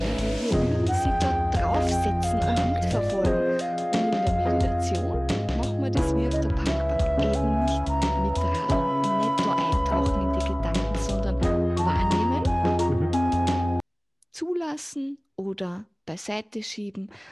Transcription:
0.00 0.18 G#1 medium
0.00 0.53 C#3 medium
0.00 0.54 C#4 medium
0.00 0.53 D#4 medium
0.00 0.14 B4 loud
0.00 0.54 B4 medium
0.00 0.53 E5 medium
0.00 riser medium
0.04 snare medium
0.18 0.34 G#1 medium
0.18 closed hi-hat medium
0.51 1.51 F2 loud
0.51 1.68 F3 medium
0.51 1.68 C4 medium
0.51 1.69 G#4 medium
0.51 1.69 D#5 loud
0.51 kick loud
0.51 closed hi-hat medium
0.51 sub drop medium
0.87 1.58 G5 loud
0.87 closed hi-hat medium
1.05 kick loud
1.21 snare loud
1.21 closed hi-hat medium
1.55 2.38 F2 loud
1.55 1.89 F5 loud
1.55 kick medium
1.55 closed hi-hat medium
1.73 1.87 F3 medium
1.73 1.88 C4 medium
1.73 1.88 G#4 medium
1.73 1.88 D#5 medium
1.73 snare soft
1.89 2.26 G5 loud
1.89 closed hi-hat medium
2.23 2.91 F5 loud
2.23 closed hi-hat medium
2.41 2.88 F2 medium
2.41 closed hi-hat soft
2.56 snare loud
2.56 closed hi-hat medium
2.91 3.07 G#2 medium
2.91 3.28 D5 loud
2.91 closed hi-hat medium
3.10 closed hi-hat soft
3.23 4.40 F3 medium
3.23 4.41 C4 medium
3.23 4.42 G#4 medium
3.23 3.62 C5 loud
3.23 4.42 D#5 loud
3.23 kick loud
3.23 closed hi-hat medium
3.59 5.64 F5 loud
3.59 closed hi-hat medium
3.78 closed hi-hat soft
3.93 snare loud
3.93 closed hi-hat medium
4.13 snare medium
4.27 5.10 F2 loud
4.27 kick medium
4.27 closed hi-hat medium
4.45 4.60 F3 medium
4.45 4.60 C4 medium
4.45 4.60 G#4 medium
4.45 4.60 D#5 medium
4.61 kick loud
4.61 closed hi-hat medium
4.95 closed hi-hat medium
5.14 5.28 C2 medium
5.29 5.46 G#2 loud
5.29 snare loud
5.29 closed hi-hat medium
5.48 5.61 C2 medium
5.48 snare medium
5.63 5.94 G#2 medium
5.63 closed hi-hat medium
5.95 6.97 C#2 loud
5.95 7.13 C#3 loud
5.95 7.13 C#4 medium
5.95 7.14 E4 loud
5.95 7.14 B4 medium
5.95 kick loud
5.95 closed hi-hat medium
6.31 6.41 D#5 medium
6.31 closed hi-hat medium
6.50 kick medium
6.66 7.37 E5 medium
6.66 snare loud
6.66 closed hi-hat medium
6.99 7.83 C#2 loud
6.99 kick loud
6.99 closed hi-hat medium
7.17 7.32 C#3 medium
7.17 7.32 C#4 medium
7.17 7.33 B4 medium
7.17 7.33 E5 medium
7.17 snare soft
7.33 7.88 G#5 loud
7.33 closed hi-hat medium
7.68 closed hi-hat medium
7.86 8.33 C#2 medium
7.86 8.39 A#5 loud
7.86 closed hi-hat soft
8.02 snare loud
8.02 closed hi-hat medium
8.36 8.53 E2 medium
8.36 11.10 B5 loud
8.36 closed hi-hat medium
8.55 closed hi-hat soft
8.69 9.86 C#3 medium
8.69 9.86 C#4 medium
8.69 9.87 B4 medium
8.69 9.87 E5 loud
8.69 kick loud
8.69 closed hi-hat medium
9.04 closed hi-hat medium
9.23 closed hi-hat soft
9.38 snare loud
9.38 closed hi-hat medium
9.58 snare medium
9.72 10.56 C#2 loud
9.72 kick medium
9.72 closed hi-hat medium
9.91 10.05 C#3 medium
9.91 10.05 C#4 medium
9.91 10.06 B4 medium
9.91 10.06 E5 medium
10.06 kick loud
10.06 closed hi-hat medium
10.40 closed hi-hat medium
10.59 11.09 G#1 medium
10.75 snare loud
10.75 closed hi-hat medium
10.95 snare soft
11.09 11.28 G#1 medium
11.09 closed hi-hat medium
11.28 11.41 B1 medium
11.41 12.42 F2 loud
11.41 12.59 F3 medium
11.41 12.59 C4 medium
11.41 13.80 C4 medium
11.41 12.60 G#4 medium
11.41 12.60 D#5 loud
11.41 kick loud
11.41 closed hi-hat medium
11.77 12.09 F4 medium
11.77 12.42 A#5 loud
11.77 closed hi-hat medium
11.96 kick medium
12.11 12.76 F4 medium
12.11 snare loud
12.11 closed hi-hat medium
12.45 13.29 F2 loud
12.45 12.77 G#5 loud
12.45 kick medium
12.45 closed hi-hat medium
12.63 12.78 F3 medium
12.63 12.78 C4 medium
12.63 12.79 G#4 medium
12.63 12.79 D#5 medium
12.63 snare soft
12.79 13.00 F4 medium
12.79 12.87 A#5 loud
12.79 closed hi-hat medium
13.13 13.46 C4 medium
13.13 13.80 G#5 loud
13.13 closed hi-hat medium
13.32 13.79 F2 medium
13.32 closed hi-hat soft
13.47 snare loud
13.47 closed hi-hat medium

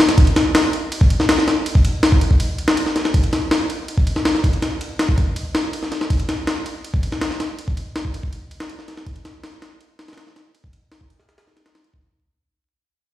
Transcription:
0.09 snare medium
0.09 ride medium
0.18 kick loud
0.18 ride medium
0.27 ride soft
0.36 snare medium
0.36 ride medium
0.55 snare loud
0.55 ride medium
0.73 ride medium
0.92 ride medium
1.01 kick medium
1.10 ride medium
1.20 snare soft
1.29 snare loud
1.29 ride medium
1.38 snare soft
1.48 snare medium
1.48 ride medium
1.66 ride medium
1.75 kick loud
1.85 ride medium
2.03 snare loud
2.03 ride medium
2.12 kick medium
2.21 ride medium
2.31 kick medium
2.40 ride medium
2.58 ride medium
2.68 snare loud
2.77 ride medium
2.86 snare soft
2.96 snare soft
2.96 ride medium
3.05 snare soft
3.14 kick loud
3.14 ride medium
3.23 ride soft
3.33 snare medium
3.33 ride medium
3.51 snare loud
3.51 ride medium
3.70 ride medium
3.88 ride medium
3.98 kick medium
4.07 ride medium
4.16 snare soft
4.25 snare loud
4.25 ride medium
4.35 snare soft
4.44 kick medium
4.44 ride medium
4.53 ride soft
4.62 snare soft
4.62 ride medium
4.81 ride medium
4.99 snare loud
4.99 ride medium
5.09 kick medium
5.18 kick medium
5.18 ride medium
5.36 ride medium
5.55 snare loud
5.55 ride medium
5.73 ride medium
5.83 snare soft
5.92 snare soft
5.92 ride medium
6.01 snare soft
6.10 kick loud
6.10 ride medium
6.20 ride soft
6.29 snare medium
6.29 ride medium
6.47 snare loud
6.47 ride medium
6.66 ride medium
6.84 ride medium
6.94 kick medium
7.03 ride medium
7.12 snare soft
7.21 snare loud
7.21 ride medium
7.31 snare soft
7.40 snare medium
7.40 ride medium
7.59 ride medium
7.68 kick medium
7.77 ride medium
7.96 snare loud
7.96 ride medium
8.05 kick medium
8.14 ride medium
8.23 kick medium
8.33 ride medium
8.51 ride medium
8.60 snare loud
8.69 ride medium
8.79 snare soft
8.88 snare soft
8.88 ride medium
8.97 snare soft
9.06 kick loud
9.06 ride medium
9.16 ride soft
9.25 snare medium
9.25 ride medium
9.44 snare loud
9.44 ride medium
9.62 snare loud
9.62 ride medium
9.81 ride medium
9.99 snare loud
9.99 ride medium
10.08 snare medium
10.08 ride medium
10.13 snare medium
10.13 ride medium
10.17 snare loud
10.17 ride medium
10.27 snare soft
10.36 snare medium
10.36 ride medium
10.55 ride medium
10.64 kick medium
10.73 ride medium
10.92 snare loud
10.92 ride medium
11.01 kick medium
11.10 ride medium
11.20 snare soft
11.29 snare soft
11.29 ride medium
11.38 snare medium
11.38 ride medium
11.47 snare soft
11.57 snare soft
11.57 ride medium
11.66 snare medium
11.66 ride medium
11.75 snare medium
11.75 ride medium
11.84 ride medium
11.94 kick medium

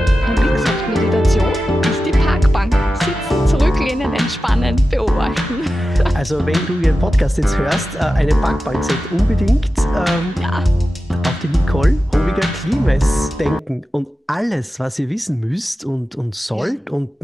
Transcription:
0.00 0.20 C4 medium
0.00 0.20 E4 medium
0.00 0.20 F4 medium
0.00 0.21 A4 medium
0.00 0.67 C5 loud
0.07 muted clean electric guitar stroke soft
0.07 kick loud
0.07 closed hi-hat medium
0.22 0.35 F3 medium
0.22 0.36 C4 medium
0.22 0.36 E4 medium
0.37 0.60 D2 medium
0.37 muted clean electric guitar stroke soft
0.37 kick medium
0.37 closed hi-hat medium
0.51 muted clean electric guitar stroke medium
0.66 0.87 G4 loud
0.66 muted clean electric guitar stroke medium
0.66 snare loud
0.66 clap medium
0.66 closed hi-hat medium
0.80 0.95 F3 medium
0.80 0.94 C4 medium
0.80 0.94 F4 medium
0.88 0.97 A#4 medium
0.95 1.42 F2 loud
0.95 1.06 D4 medium
0.95 1.54 D4 medium
0.95 1.54 E4 medium
0.95 1.06 E4 medium
0.95 1.54 G4 medium
0.95 2.13 A4 loud
0.95 1.54 A4 medium
0.95 1.07 A4 medium
0.95 closed hi-hat medium
1.10 muted clean electric guitar stroke medium
1.25 muted clean electric guitar stroke soft
1.25 kick loud
1.25 closed hi-hat medium
1.39 1.53 D4 medium
1.39 1.54 E4 medium
1.39 1.53 A4 medium
1.39 closed hi-hat medium
1.54 1.65 D4 medium
1.54 1.65 E4 medium
1.54 1.66 A4 medium
1.54 closed hi-hat medium
1.68 1.80 F2 loud
1.68 2.55 D4 medium
1.68 2.55 E4 medium
1.68 2.56 G4 medium
1.68 2.56 A4 medium
1.68 muted clean electric guitar stroke soft
1.83 muted clean electric guitar stroke medium
1.83 snare loud
1.83 clap loud
1.83 closed hi-hat medium
1.98 muted clean electric guitar stroke soft
2.12 2.36 F2 medium
2.12 2.26 D4 medium
2.12 2.27 E4 loud
2.12 2.26 A4 loud
2.12 kick loud
2.12 closed hi-hat medium
2.27 muted clean electric guitar stroke soft
2.42 kick loud
2.42 closed hi-hat medium
2.57 muted clean electric guitar stroke soft
2.71 2.95 G2 medium
2.71 2.85 D4 medium
2.71 2.86 E4 medium
2.71 2.85 A4 medium
2.71 2.99 A5 medium
2.71 kick medium
2.71 closed hi-hat medium
2.87 muted clean electric guitar stroke medium
3.01 3.56 F5 medium
3.01 muted clean electric guitar stroke soft
3.01 snare loud
3.01 clap loud
3.01 closed hi-hat medium
3.15 3.29 D4 medium
3.15 3.30 E4 medium
3.15 3.29 A4 medium
3.30 3.54 C2 loud
3.30 3.52 D4 medium
3.30 3.52 E4 medium
3.30 3.52 G4 medium
3.30 3.52 A4 loud
3.30 muted clean electric guitar stroke soft
3.30 open hi-hat medium
3.45 muted clean electric guitar stroke soft
3.45 kick loud
3.60 3.83 D2 loud
3.60 kick loud
3.60 closed hi-hat medium
3.74 closed hi-hat soft
3.89 closed hi-hat medium
4.04 4.16 D2 medium
4.19 snare loud
4.19 clap medium
4.19 closed hi-hat medium
4.48 4.72 F2 medium
4.48 kick medium
4.48 closed hi-hat medium
4.78 kick loud
4.78 closed hi-hat medium
5.07 5.31 D2 medium
5.07 kick medium
5.07 closed hi-hat medium
5.37 snare loud
5.37 clap medium
5.37 closed hi-hat medium
5.66 6.13 F2 medium
5.66 closed hi-hat medium
5.95 kick medium
5.95 closed hi-hat medium
6.11 closed hi-hat medium
6.25 closed hi-hat medium
6.39 6.51 F2 loud
6.54 snare loud
6.54 clap medium
6.54 closed hi-hat medium
6.84 7.07 F2 medium
6.84 kick loud
6.84 closed hi-hat medium
7.13 kick loud
7.13 closed hi-hat medium
7.42 7.66 G2 medium
7.42 kick medium
7.42 closed hi-hat medium
7.72 snare loud
7.72 clap medium
7.72 closed hi-hat medium
8.01 8.25 C2 medium
8.01 closed hi-hat medium
8.16 kick medium
8.31 8.54 D2 loud
8.31 kick medium
8.31 closed hi-hat medium
8.46 closed hi-hat soft
8.60 closed hi-hat medium
8.74 8.86 D2 medium
8.89 snare loud
8.89 clap medium
8.89 closed hi-hat medium
9.19 9.42 F2 medium
9.19 kick medium
9.19 closed hi-hat medium
9.48 kick loud
9.48 closed hi-hat medium
9.77 10.01 D2 medium
9.77 kick medium
9.77 closed hi-hat medium
10.07 snare loud
10.07 clap medium
10.07 closed hi-hat medium
10.36 10.83 F2 medium
10.36 closed hi-hat medium
10.66 kick medium
10.66 closed hi-hat medium
10.80 closed hi-hat soft
10.95 closed hi-hat medium
11.10 11.22 F2 medium
11.25 snare loud
11.25 clap medium
11.25 closed hi-hat medium
11.54 11.78 F2 medium
11.54 kick medium
11.54 closed hi-hat medium
11.83 kick loud
11.83 closed hi-hat medium
12.13 12.36 G2 medium
12.13 kick medium
12.13 closed hi-hat medium
12.42 snare loud
12.42 clap medium
12.42 closed hi-hat medium
12.72 12.95 C2 loud
12.72 closed hi-hat medium
12.86 kick medium
13.01 13.25 D2 loud
13.01 kick medium
13.01 closed hi-hat medium
13.16 closed hi-hat soft
13.31 closed hi-hat medium
13.45 13.57 D2 medium

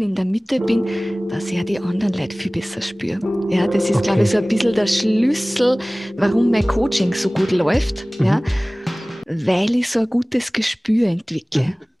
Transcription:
0.58 2.02 G3 medium
0.58 2.03 E4 medium
0.58 2.04 F4 medium
0.58 2.04 A4 medium
3.22 3.57 G3 medium
3.22 3.58 E4 medium
3.22 3.60 F4 medium
3.22 3.60 G4 medium
3.58 5.03 G3 medium
3.58 5.03 E4 medium
3.58 5.04 F4 medium
3.58 3.69 B4 medium
3.68 5.08 C5 medium
6.23 6.59 G3 medium
6.23 6.59 E4 medium
6.23 6.60 F4 medium
6.23 6.60 G4 medium
6.60 8.03 G#3 medium
6.60 6.69 A#3 medium
6.60 8.05 G4 medium
6.60 8.05 A#4 medium
6.60 kick loud
6.60 closed hi-hat medium
6.68 8.07 C4 medium
6.99 closed hi-hat medium
7.23 closed hi-hat soft
7.36 snare medium
7.36 closed hi-hat medium
7.74 kick medium
7.74 closed hi-hat medium
7.96 closed hi-hat soft
8.12 closed hi-hat medium
8.47 kick medium
8.47 closed hi-hat medium
8.87 snare loud
8.87 closed hi-hat medium
9.09 snare soft

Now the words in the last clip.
in der Mitte bin, dass ich ja die anderen Leute viel besser spüre. Ja, das ist, okay. glaube ich, so ein bisschen der Schlüssel, warum mein Coaching so gut läuft. Mhm. Ja, weil ich so ein gutes Gespür entwickle.